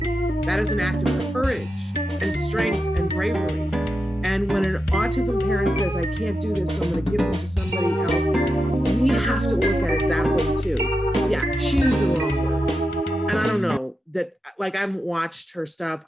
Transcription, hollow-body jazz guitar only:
X:1
M:4/4
L:1/8
Q:"Swing" 1/4=157
K:Eb
V:1 name="Hollow-body jazz guitar"
z4 z [D,B,C^F] z2 | z4 z [F,B,D] z2 | z [F,A,EG] z [A,_CD]3 z [E,G,DF] | z4 z [B,_D=E] z2 |
z4 z [B,DA_c] z2 | z3 [B,CG]3 z [A,_DF] | z4 z [E,B,_DG] z2 | z2 [A,CGB] z3 [A,CGB] z |
z4 z [_F,B,_D] z [E,A,D] |]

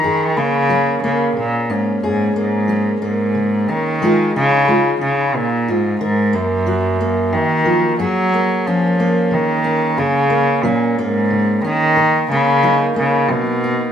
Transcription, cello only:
X:1
M:3/4
L:1/8
Q:1/4=90
K:F#
V:1 name="Cello" clef=bass
D, C,2 C, A,, G,, | G,, G,,2 G,,2 D,- | D, C,2 C, A,, G,, | G,, F,,3 D,2 |
F,2 E,2 D,2 | C,2 A,, G,,2 D,- | D, C,2 C, B,,2 |]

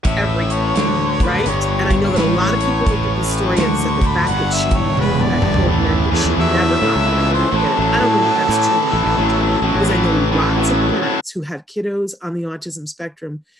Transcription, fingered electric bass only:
X:1
M:4/4
L:1/16
Q:"Swing" 1/4=86
K:Amix
V:1 name="Fingered electric bass" clef=bass
A,,,4 D,,4 G,,,4 A,,,4 | A,,,4 D,,4 G,,,4 E,,,2 G,,,2 | A,,,2 E,, E,, E,,2 A,, C,,3 A,,, z A,,, A,,2 z | A,, z A,,, A,,, A,,,2 A,,, A,,,8 z |]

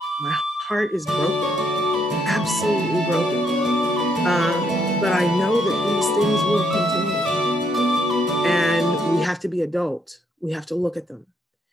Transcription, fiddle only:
X:1
M:6/8
L:1/16
Q:3/8=116
K:D
V:1 name="Fiddle"
z12 | d4 c2 d4 B2 | A6 A4 A2 | d4 c2 d4 B2 |
A3 c B2 A4 A2 | B6 d4 B2 | c6 e4 e2 | d4 z2 d4 B2 |
d8 z4 |]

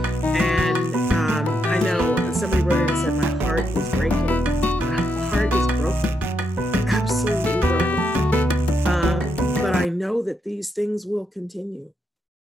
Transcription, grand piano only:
X:1
M:4/4
L:1/8
Q:1/4=170
K:Bphr
V:1 name="Grand piano"
[B,,B,B] [^D,^D^d]2 [F,Ff]2 [B,,B,B]2 [A,Aa] | [B,,B,B] [E,Ee]2 [B,,B,B]2 [A,Aa]2 [B,,B,B]- | [B,,B,B] [D,Dd]2 [F,Ff]2 [B,,B,B]2 [E,Ee] | [B,,B,B] [D,Dd]2 [B,,B,B]2 [E,Ee]2 [B,,B,B]- |
[B,,B,B] [^D,^D^d]2 [F,Ff]2 [B,,B,B]2 [A,Aa] | [B,,B,B] [E,Ee]2 [B,,B,B]2 [A,Aa]2 [B,,B,B]- | [B,,B,B] [D,Dd]2 [F,Ff]2 [B,,B,B]2 [E,Ee] |]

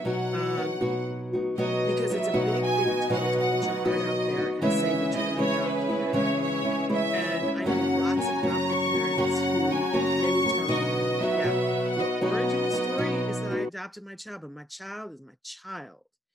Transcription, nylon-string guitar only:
X:1
M:6/8
L:1/8
Q:3/8=79
K:B
V:1 name="Nylon-string guitar"
[B,,F,B,DF]2 [F,B,DF] [B,,F,B,DF]2 [B,DF] | [B,,F,B,DF]2 [F,B,DF] [B,,F,B,DF]2 [B,DF] | [B,,F,B,DF]2 [F,B,DF] [B,,F,B,DF]2 [B,DF] | [C,E,G,CE]2 [E,G,CE] [C,E,G,CE]2 [G,CE] |
[C,E,G,CE]2 [E,G,CE] [C,E,G,CE]2 [G,CE] | [F,,C,F,A,CF]2 [F,A,CF] [F,,C,F,A,CF]2 [F,A,CF] | [F,,C,F,A,CF]2 [F,A,CF] [F,,C,F,A,CF]2 [F,A,CF] | [B,,F,B,DF]2 [F,B,DF] [B,,F,B,F]2 [B,DF] |
[B,,F,B,DF]2 [F,B,DF] [B,,F,B,DF]2 [B,DF] |]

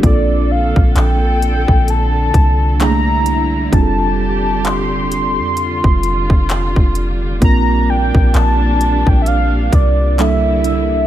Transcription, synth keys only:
X:1
M:4/4
L:1/8
Q:"Swing 16ths" 1/4=65
K:F
V:1 name="Synth keys"
[B,CDFA]6 [G,A,B,DE_A]2 | [G,CDF_A=A]8 | [B,CDFB]6 [G,B,DEA]2 |]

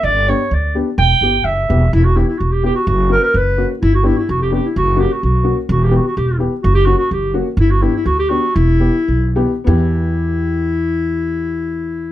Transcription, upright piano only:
X:1
M:2/4
L:1/16
Q:1/4=127
K:none
V:1 name="Upright piano"
z2 [B,DG] z3 [B,DG] z | z2 [B,EG] z3 [B,EG] z | z2 [B,EG] z3 [B,EG] z | z2 [^A,^C^F] z3 [A,CF] z |
z2 [B,DG] z3 [B,DG] z | z2 [^A,^C^F] z3 [A,CF] z | z2 [B,EG] z3 [B,EG] z | z2 [^A,^C^F] z3 [A,CF] z |
z2 [B,DG] z3 [B,DG] z | z2 [B,EG] z3 [B,EG] z | [B,EG]8- | [B,EG]8 |]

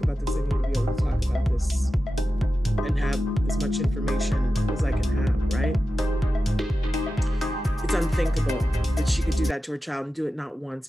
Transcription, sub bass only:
X:1
M:4/4
L:1/8
Q:"Swing 16ths" 1/4=126
K:Fm
V:1 name="Sub bass" clef=bass
F,,, F,,,3 C,,4 | F,,, F,,,3 z4 | F,,, F,,,3 C,,4 | F,,, F,,,3 z4 |
F,,, F,,,3 C,,4 |]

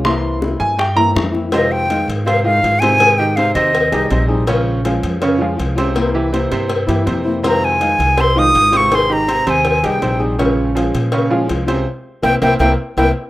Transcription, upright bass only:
X:1
M:4/4
L:1/8
Q:1/4=162
K:Fm
V:1 name="Upright bass" clef=bass
C,,3 G,,3 F,,2- | F,,3 A,,3 A,,2- | A,,3 E,,2 C,, B,,,2- | B,,,3 F,,3 C,,2- |
C,,3 G,,2 G,, F,,2- | F,,3 C,,3 A,,,2- | A,,,3 E,,2 C,, B,,,2- | B,,,3 B,,3 C,,2 |
z2 C,, C,, C,, z C,, z |]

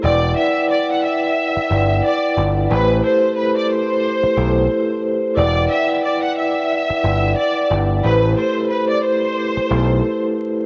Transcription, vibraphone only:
X:1
M:4/4
L:1/8
Q:"Swing 16ths" 1/4=90
K:Em
V:1 name="Vibraphone"
[EBdfg] [EBdfg]3 z [EBdfg]2 z | [A,EGBc] [A,EGAc]3 z [A,EGAc]2 z | [EBdfg] [EBdfg]3 z [EBdfg]2 z | [A,EGBc] [A,EGAc]3 z [A,EGAc]2 z |]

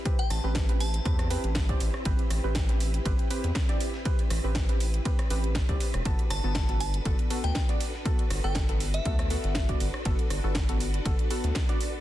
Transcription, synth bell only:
X:1
M:4/4
L:1/16
Q:"Swing 16ths" 1/4=120
K:Ador
V:1 name="Synth bell"
z g a z3 a6 z4 | z16 | z16 | z2 a4 a z4 g z4 |
z3 g z3 e6 z3 | z16 |]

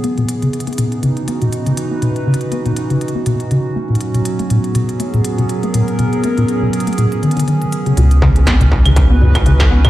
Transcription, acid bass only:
X:1
M:4/4
L:1/16
Q:"Swing 16ths" 1/4=121
K:C#m
V:1 name="Acid bass" clef=bass
B, B,, z C, z B, B,, z C, z B, B,, z C, z B, | B,, z C, z B, B,, z C, z B, B,, z C, z ^A, ^A,, | z B,, z ^A, ^A,, z B,, z A, A,, z B,, z A, A,, z | B,, z ^A, ^A,, z B,, z A, A,, z D, D, D, B,, z C, |
B,, z C, z B, B,, z C, z B, B,, z C, z B, B,, |]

